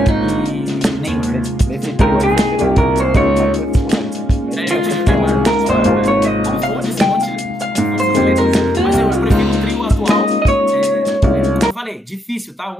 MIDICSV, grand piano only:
0, 0, Header, 1, 2, 480
1, 0, Start_track
1, 0, Key_signature, -4, "major"
1, 0, Tempo, 769231
1, 44, Time_signature, 4, 2, 24, 8
1, 7305, End_track
2, 0, Start_track
2, 0, Title_t, "Grand piano"
2, 0, Program_c, 0, 0
2, 0, Note_on_c, 0, 32, 92
2, 218, Note_off_c, 0, 32, 0
2, 534, Note_on_c, 0, 39, 27
2, 586, Note_off_c, 0, 39, 0
2, 668, Note_on_c, 0, 39, 79
2, 869, Note_off_c, 0, 39, 0
2, 1249, Note_on_c, 0, 37, 94
2, 1452, Note_off_c, 0, 37, 0
2, 1629, Note_on_c, 0, 36, 75
2, 1714, Note_off_c, 0, 36, 0
2, 1732, Note_on_c, 0, 36, 86
2, 1933, Note_off_c, 0, 36, 0
2, 1968, Note_on_c, 0, 37, 112
2, 2171, Note_off_c, 0, 37, 0
2, 3168, Note_on_c, 0, 36, 89
2, 3371, Note_off_c, 0, 36, 0
2, 3549, Note_on_c, 0, 34, 81
2, 3634, Note_off_c, 0, 34, 0
2, 3653, Note_on_c, 0, 32, 92
2, 4058, Note_off_c, 0, 32, 0
2, 4854, Note_on_c, 0, 44, 95
2, 5089, Note_off_c, 0, 44, 0
2, 5096, Note_on_c, 0, 41, 89
2, 5411, Note_off_c, 0, 41, 0
2, 5472, Note_on_c, 0, 39, 88
2, 5555, Note_off_c, 0, 39, 0
2, 5574, Note_on_c, 0, 36, 85
2, 5774, Note_off_c, 0, 36, 0
2, 5810, Note_on_c, 0, 37, 97
2, 6012, Note_off_c, 0, 37, 0
2, 7011, Note_on_c, 0, 36, 84
2, 7212, Note_off_c, 0, 36, 0
2, 7305, End_track
0, 0, End_of_file